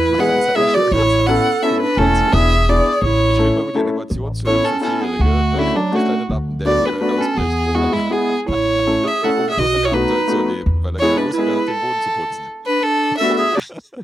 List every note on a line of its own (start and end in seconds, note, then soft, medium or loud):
0.00 0.28 E2 medium
0.00 0.21 E4 medium
0.00 0.21 B4 medium
0.18 0.37 G#3 medium
0.18 0.38 B3 soft
0.18 0.38 E4 medium
0.18 0.38 G#4 medium
0.18 0.57 B4 medium
0.18 0.57 F#5 medium
0.56 0.74 G#3 medium
0.56 0.74 B3 soft
0.56 0.74 E4 medium
0.56 0.77 G#4 medium
0.56 0.74 G#4 medium
0.56 0.76 E5 medium
0.74 0.91 F#4 medium
0.74 0.91 D5 loud
0.91 1.37 A1 medium
0.91 1.32 E4 medium
0.91 1.28 C#5 loud
1.27 1.46 B3 medium
1.27 1.45 C#4 medium
1.27 1.45 E4 medium
1.27 1.46 A4 medium
1.27 1.63 A4 medium
1.27 1.64 F#5 medium
1.62 1.80 B3 medium
1.62 1.80 C#4 medium
1.62 1.81 E4 medium
1.62 1.80 A4 medium
1.62 1.81 A4 medium
1.62 1.80 E5 medium
1.80 1.98 D4 medium
1.80 1.99 B4 medium
1.97 2.20 E1 medium
1.97 2.26 A3 medium
1.97 2.35 C#4 medium
1.97 2.26 C#4 medium
1.97 2.26 E4 medium
1.97 2.34 A4 medium
1.97 2.26 A4 medium
2.33 2.79 E1 loud
2.33 2.51 B3 medium
2.33 2.51 D4 soft
2.33 2.51 E4 medium
2.33 2.68 G#4 medium
2.33 2.51 G#4 medium
2.33 2.70 E5 loud
2.68 2.86 B3 medium
2.68 2.86 D4 soft
2.68 2.86 E4 medium
2.68 3.03 G#4 medium
2.68 2.86 G#4 medium
2.68 3.03 D5 medium
3.02 3.48 A1 medium
3.02 3.71 E4 medium
3.02 3.70 C#5 medium
3.39 3.57 A3 medium
3.39 3.57 C#4 soft
3.39 3.57 E4 soft
3.39 3.57 A4 medium
3.75 3.93 A3 medium
3.75 3.93 C#4 medium
3.75 3.94 E4 medium
3.75 3.94 A4 medium
4.11 4.58 A1 medium
4.46 4.66 B3 soft
4.46 4.67 C#4 soft
4.46 4.66 E4 medium
4.46 4.67 E4 soft
4.46 4.66 A4 soft
4.46 4.66 C#5 medium
4.65 4.82 C#4 medium
4.65 4.82 A4 medium
4.81 5.01 B3 soft
4.81 5.01 C#4 soft
4.81 5.02 C#4 medium
4.81 5.02 E4 soft
4.81 5.02 A4 medium
4.81 5.05 A4 medium
5.01 5.20 B3 medium
5.01 5.23 G#4 medium
5.18 5.66 D2 medium
5.18 5.57 A3 medium
5.18 5.60 F#4 medium
5.55 5.74 A3 medium
5.55 5.77 A3 medium
5.55 5.74 C#4 soft
5.55 5.75 D4 soft
5.55 5.77 E4 medium
5.55 5.75 F#4 medium
5.76 5.95 F#3 medium
5.76 5.97 D4 medium
5.92 6.11 A3 medium
5.92 6.20 A3 medium
5.92 6.11 C#4 soft
5.92 6.11 D4 soft
5.92 6.11 F#4 medium
5.92 6.21 F#4 medium
6.30 6.76 D2 medium
6.65 6.84 A3 medium
6.65 6.84 B3 soft
6.65 6.84 D4 medium
6.65 6.84 F#4 medium
6.65 6.87 D5 medium
6.83 7.00 D4 medium
6.83 7.00 B4 medium
7.00 7.20 A3 medium
7.00 7.20 B3 soft
7.00 7.20 D4 soft
7.00 7.20 D4 medium
7.00 7.20 F#4 medium
7.00 7.22 B4 medium
7.19 7.38 C#4 medium
7.19 7.39 A4 medium
7.36 7.85 E2 medium
7.36 7.73 B3 medium
7.36 7.76 G#4 medium
7.73 7.93 G#3 soft
7.73 7.94 B3 medium
7.73 7.94 B3 soft
7.73 7.94 E4 soft
7.73 7.95 F#4 medium
7.73 7.94 G#4 medium
7.93 8.11 G#3 medium
7.93 8.14 E4 medium
8.09 8.30 G#3 soft
8.09 8.39 B3 medium
8.09 8.30 B3 soft
8.09 8.30 E4 soft
8.09 8.30 G#4 soft
8.09 8.40 G#4 medium
8.46 8.96 A1 medium
8.46 9.06 E4 medium
8.46 9.09 C#5 medium
8.87 9.06 A3 soft
8.87 9.05 C#4 soft
8.87 9.06 E4 soft
8.87 9.05 A4 medium
9.04 9.24 G#4 medium
9.04 9.26 E5 medium
9.23 9.42 A3 soft
9.23 9.42 C#4 soft
9.23 9.42 E4 soft
9.23 9.49 A4 medium
9.23 9.42 A4 medium
9.23 9.49 F#5 medium
9.50 9.60 G#4 medium
9.50 9.60 E5 medium
9.57 10.04 B1 medium
9.57 9.89 F#4 medium
9.57 9.87 D#5 loud
9.85 9.98 E4 soft
9.85 9.96 C#5 medium
9.92 10.11 A3 medium
9.92 10.11 B3 medium
9.92 10.12 D#4 medium
9.92 10.12 F#4 medium
9.92 10.48 B4 medium
9.96 10.49 D#4 medium
10.28 10.47 A3 medium
10.28 10.47 B3 soft
10.28 10.47 D#4 medium
10.28 10.47 F#4 medium
10.66 11.13 E2 medium
10.99 11.20 G#3 medium
10.99 11.21 B3 medium
10.99 11.18 E4 medium
10.99 11.20 E4 medium
10.99 11.20 G#4 medium
10.99 11.19 C#5 loud
11.17 11.32 D4 medium
11.17 11.33 B4 medium
11.33 11.69 E4 medium
11.33 11.70 B4 medium
11.37 11.56 G#3 medium
11.37 11.57 B3 soft
11.37 11.57 E4 soft
11.37 11.57 G#4 medium
11.68 12.45 A4 medium
12.66 12.82 D4 medium
12.66 12.84 B4 medium
12.82 13.18 D4 medium
12.82 13.17 A4 loud
13.18 13.39 A3 medium
13.18 13.40 B3 medium
13.18 13.37 A4 medium
13.18 13.36 E5 medium
13.22 13.40 D4 soft
13.22 13.40 F#4 medium
13.37 13.58 G#4 medium
13.37 13.56 E5 medium
13.55 13.60 F#4 medium
13.55 13.60 D5 medium